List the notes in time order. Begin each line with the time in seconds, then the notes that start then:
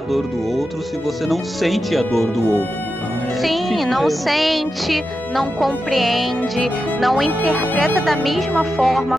0.06 E2 G#3 B4
0.21 B4
0.36 G#4
0.51 E4
0.65 F#3 B4
0.81 G#4
0.95 E3 E4 E5
1.10 B2
1.24 F#2 F#3 A4 D#5
1.39 A4 D#5
1.53 D#4 C#5
1.68 F#3
1.82 G#2 G#3 G#4 B4
1.97 B4
2.12 G#4
2.27 E4
2.41 A1 A3 F#4 F#5
2.57 C#5
2.71 F#4
2.86 E4
3.00 A#1 A#3
3.16 C#5
3.30 G#3 F#4 E5
3.46 E4
3.60 B1 F#3 F#4 D#5
3.75 B4
3.91 F#4
4.06 B3
4.20 B4 C#5
4.36 F#4 B4
4.50 B3 C#5
4.65 F#2 D#5
4.80 E2 E3 G#4 E5
4.95 B4
5.09 G#4 B4
5.25 B3
5.39 A1 G#3 B4
5.53 A4
5.68 F#4 F#5
5.82 C#4 E5
5.97 B1 F#3 A4 D#5
6.12 A4
6.27 F#4
6.42 B3 E5
6.56 C#2 E3 G#4 G#5
6.71 G#4 F#5
6.85 E4 E5
7.00 G#3
7.14 A1 E3 A4 F#5
7.23 G#5
7.29 A4 F#5
7.39 G#5
7.44 E4 F#5
7.55 C#4 G#5
7.64 F#5
7.72 B1 D#3 A4 G#5
7.80 F#5
7.89 A4 G#5
7.97 F#5
8.04 D#4
8.19 B3
8.34 E2 E3 G#4 E5
8.50 G#4
8.65 E4
8.81 B3
8.96 G#4
9.11 E4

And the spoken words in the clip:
dor do outro se você não sente a dor do outro. Então é Sim, não mesmo. sente, não compreende, não interpreta da mesma forma,